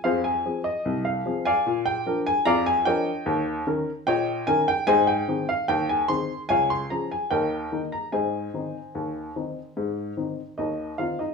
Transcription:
<<
  \new Staff \with { instrumentName = "Upright piano" } { \time 2/4 \key aes \major \tempo 4 = 74 <aes' c'' f''>16 aes''8 ees''8 f''8 <d'' f'' aes''>16~ | <d'' f'' aes''>16 g''8 aes''16 <d'' f'' bes''>16 aes''16 <des'' ees'' g''>8~ | <des'' ees'' g''>8 r8 <des'' ees'' g''>8 aes''16 g''16 | <c'' ees'' aes''>16 g''8 f''16 g''16 aes''16 c'''8 |
<des'' f'' aes''>16 c'''16 bes''16 aes''16 <bes' ees'' g''>8. bes''16 | <c'' ees'' aes''>2~ | <c'' ees'' aes''>4 <ees' ees''>8 <f' f''>16 <ees' ees''>16 | }
  \new Staff \with { instrumentName = "Upright piano" } { \clef bass \time 2/4 \key aes \major f,8 <f c' aes'>8 c,8 <f c' aes'>8 | bes,8 <f d' bes'>8 f,8 <f d' bes'>8 | ees,8 <ees des' bes'>8 bes,8 <ees des' bes'>8 | aes,8 <ees c' aes'>8 ees,8 <ees c' aes'>8 |
des,8 <f des' aes'>8 ees,8 <ees bes ees'>8 | aes,8 <ees c' ees'>8 ees,8 <ees c' ees'>8 | aes,8 <ees c' ees'>8 ees,8 <ees c' ees'>8 | }
>>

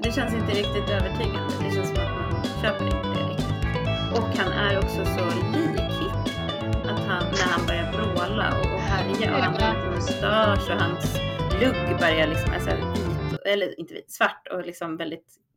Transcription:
<<
  \new Staff \with { instrumentName = "Clean electric guitar" } { \time 4/4 \key g \lydian \tempo 4 = 126 e''8 cis''8 d''16 cis''8 cis''16 a'8 g'16 b'8 a'16 g'8 | d''16 cis''8 b'16 cis''8 d''16 cis''8 b'16 cis''8 d''16 cis''8 b'16 | e''8 cis''8 d''16 cis''8 cis''16 a'8 g'16 b'8 a'16 g'8 | e''16 cis''8 b'16 cis''8 d''16 cis''8 b'16 cis''8 d''16 cis''8 b'16 |
e''8 cis''8 d''16 cis''8 cis''16 a'8 g'16 b'8 a'16 g'8 | d''16 cis''8 b'16 cis''8 d''16 cis''8 b'16 cis''8 d''16 cis''8 b'16 | d''8 c''8 d''16 c''8 c''16 a'8 g'16 b'8 a'16 g'8 | }
  \new Staff \with { instrumentName = "Clean electric guitar" } { \time 4/4 \key g \lydian << { <e' g' b'>8 g'4 cis''8 e'4 e'16 g'16 e'8 | <e' g' b'>8 g'4 cis''8 e'4 g'8 <cis' g' cis''>8 | g'4 cis''8 cis'4 e'16 g'16 cis'8 <cis' g' cis''>8 | g'4 cis''8 cis'4 g'8 cis'8 <cis' g' cis''>8 |
<e' g' b'>8 g'4 cis''8 e'4 g'8 e'8 | <e' g' b'>8 g'4 cis''8 e'4 e'16 g'16 e'8 | <d' f' a'>8 f'4 a'8 d'4 f'8 d'8 | } \\ { g,4 g4. d4. | g,4 g4. d4 a,8~ | a,8 a4. e4. a,8~ | a,8 a4. e4. a,8 |
g,4 g4. d4. | g,4 g4. d4. | f4 a4. f4. | } >> }
  \new Staff \with { instrumentName = "Fingered electric bass" } { \clef bass \time 4/4 \key g \lydian g,,8 e,8 r16 b,,8 g,,8 d,8 g,8 g,8 r16 | g,,8 e,,8 r16 d,16 r16 g,16 r16 g,8 r16 g,,16 r16 a,,8~ | a,,8 fis,8 r16 cis,8 a,,8 e,8 a,8 a,8 r16 | a,,8 g,,8 r16 e,16 r16 a,16 r16 a,8 r16 a,,8 r16 a,,16 |
g,,8 e,8 r16 b,,8 g,,8 d,8 g,8 g,8 r16 | g,,8 e,,8 r16 d,16 r16 g,16 r16 g,8 r16 g,,8 r16 fis,,16 | f,,8 d,8 r16 a,,8 f,,8 c,8 f,8 d,8 r16 | }
  \new DrumStaff \with { instrumentName = "Drums" } \drummode { \time 4/4 <bd tomfh>8. tomfh16 sn8. tomfh16 bd8 <bd tomfh>8 sn16 <tomfh toml>8 toml16 | <bd tomfh>8. tomfh16 sn8. tomfh16 bd8 <tomfh toml>8 <sn toml>16 <tomfh toml>16 bd16 toml16 | tomfh8. tomfh16 sn8. tomfh16 bd8 <bd tomfh>8 sn16 <tomfh toml>8 toml16 | <bd tomfh>8. tomfh16 sn8. tomfh16 bd8 <tomfh toml>8 tommh8 sn16 sn16 |
<cymc bd tomfh>8. tomfh16 sn8. tomfh16 bd8 <bd tomfh>8 sn16 <tomfh toml>8 toml16 | <bd tomfh>8. tomfh16 sn8. tomfh16 bd8 <tomfh toml>8 <sn toml>16 <tomfh toml>8 toml16 | <bd tomfh>8. tomfh16 sn8. tomfh16 bd8 <bd tomfh>8 sn16 <tomfh toml>8 toml16 | }
>>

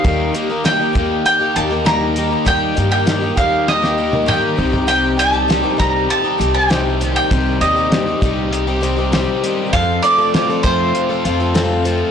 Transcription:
<<
  \new Staff \with { instrumentName = "Mandolin" } { \time 4/4 \key c \dorian \tempo 4 = 99 f''8 r8 g''4 g''8 a''8 bes''4 | g''8. g''8. f''8 ees''4 g''4 | g''8 a''4 bes''8 a''8. g''4 g''16~ | g''8 ees''2. r8 |
f''8 d''4 c''2~ c''8 | }
  \new Staff \with { instrumentName = "Twelve-string acoustic guitar" } { \time 4/4 \key c \dorian <ees g bes ees' g'>8 <g bes ees' g'>16 <bes ees' g'>16 <ees g bes ees' g'>16 <bes ees' g'>16 <g bes ees' g'>8. <bes ees' g'>16 <g bes ees' g'>16 <bes ees' g'>16 <ees g bes ees' g'>8 <g bes ees' g'>16 <bes ees' g'>16 | <ees g bes ees' g'>8 <g bes ees' g'>16 <bes ees' g'>16 <ees g bes ees' g'>16 <bes ees' g'>16 <g bes ees' g'>8. <bes ees' g'>16 <g bes ees' g'>16 <bes ees' g'>16 <ees g bes ees' g'>8 <g c' ees' g'>16 <c' ees' g'>16 | <c g c' ees' g'>8 <g c' ees' g'>16 <c' ees' g'>16 <c g c' ees' g'>16 <c' ees' g'>16 <g c' ees' g'>8. <c' ees' g'>16 <g c' ees' g'>16 <c' ees' g'>16 <c g c' ees' g'>8 <g c' ees' g'>8 | <c g c' ees' g'>8 <g c' ees' g'>16 <c' ees' g'>16 <c g c' ees' g'>16 <c' ees' g'>16 <g c' ees' g'>8. <c' ees' g'>16 <g c' ees' g'>16 <c' ees' g'>16 <c g c' ees' g'>8 <g c' ees' g'>8 |
<f c' f' a'>8 <f c' f' a'>16 <c' f' a'>16 <f c' f' a'>16 <c' f' a'>16 <f c' f' a'>8. <c' f' a'>16 <f c' f' a'>16 <c' f' a'>16 <f c' f' a'>8 <f c' f' a'>8 | }
  \new Staff \with { instrumentName = "Overdriven electric guitar" } { \clef bass \time 4/4 \key c \dorian ees8 bes8 ees8 bes8 g'8 ees'8 bes8 ees8 | ees8 bes8 ees8 bes8 g'8 ees'8 bes8 c8 | c8 g8 ees8 g8 g'8 c'8 g8 ees8 | c8 g8 ees8 g8 g'8 c'8 g8 ees8 |
f,8 a8 f8 a8 f'8 c'8 a8 f8 | }
  \new Staff \with { instrumentName = "Upright bass" } { \clef bass \time 4/4 \key c \dorian ees,8 r4 ees,8 r8 ees,4. | ees,8 g,4 ees,2 c,8~ | c,4. c,8 r8 c,4. | c,8 ees,4 c,2 r8 |
f,8 r4 f,8 r8 f,4. | }
  \new DrumStaff \with { instrumentName = "Drums" } \drummode { \time 4/4 <hh bd>8 hh8 <hh sn>8 <hh bd>8 hh8 hh8 <hh sn>8 hh8 | <hh bd>8 hh8 <hh sn>8 <hh bd>8 sn16 sn8 tommh16 toml8 tomfh16 tomfh16 | hh8 hh8 <hh sn>8 <hh bd>8 hh8 hh8 <hh sn>8 hh8 | <hh bd>8 hh8 <hh sn>8 <hh bd>8 hh8 hh8 <hh sn>8 hh8 |
<hh bd>8 hh8 <hh sn>8 <hh bd>8 hh8 hh8 <hh sn>8 hh8 | }
>>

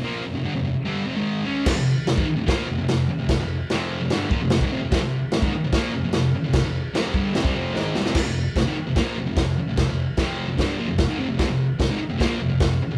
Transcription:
<<
  \new Staff \with { instrumentName = "Distorted electric guitar" } { \clef bass \time 4/4 \key f \minor \tempo 4 = 148 <bes, f bes>8 <f, c>16 <f, c>16 <g, d>16 <f, c>16 <f, c>16 r16 <g, d g>8 <f, c>16 <aes, ees aes>8. <des aes des'>8 | <f, c>16 <f, c>8 r16 <f, c>16 <aes, ees>16 r16 <f, c>16 <bes, f bes>8 <f, c>16 <f, c>16 <f, c>8 r16 <f, c>16~ | <f, c>16 <f, c>8 r16 <f, c f>8. <f, c>16 <g, d g>8 <bes, f>16 <f, c>16 <f, c>16 <aes, ees>16 <f, c>16 <f, c>16 | <f, c>16 <f, c>8 r16 <f, c>16 <aes, ees>16 r16 <f, c>16 <bes, f bes>8 <f, c>16 <f, c>16 <f, c>8 r16 <f, c>16~ |
<f, c>16 <f, c>8 r16 <f, c f>8 <g, d g>8 <f, c>16 <c g>16 <f, c f>8 <aes, ees aes>8 <c g>16 <f, c>16 | <f, c>16 <f, c>8 r16 <f, c>16 <aes, ees>16 r16 <f, c>16 <bes, f bes>8 <f, c>16 <f, c>16 <f, c>8 r16 <f, c>16~ | <f, c>16 <f, c>8 r16 <f, c f>8. <f, c>16 <g, d g>8 <bes, f>16 <f, c>16 <f, c>16 <aes, ees>16 <f, c>16 <f, c>16 | <f, c>16 <f, c>8 r16 <f, c>16 <aes, ees>16 r16 <f, c>16 <bes, f bes>8 <f, c>16 <f, c>16 <f, c>8 r16 <f, c>16 | }
  \new DrumStaff \with { instrumentName = "Drums" } \drummode { \time 4/4 r4 r4 r4 r4 | <cymc bd sn>4 <cymc sn>16 bd8. <cymc bd sn>4 <cymc sn>4 | <cymc bd sn>4 <cymc sn>4 <cymc sn>8 bd8 <cymc sn>16 bd8. | <cymc bd sn>4 <cymc sn>16 bd8. <cymc bd sn>4 <cymc sn>4 |
<cymc bd sn>4 <cymc sn>8 bd8 <cymc sn>16 bd8. sn8 sn16 sn16 | <cymc bd sn>4 <cymc bd sn>4 <cymc bd sn>4 <cymc bd sn>4 | <cymc bd sn>4 <cymc bd sn>4 <cymc bd sn>4 <cymc bd sn>4 | <cymc bd sn>4 <cymc bd sn>4 <cymc bd sn>4 <cymc bd sn>4 | }
>>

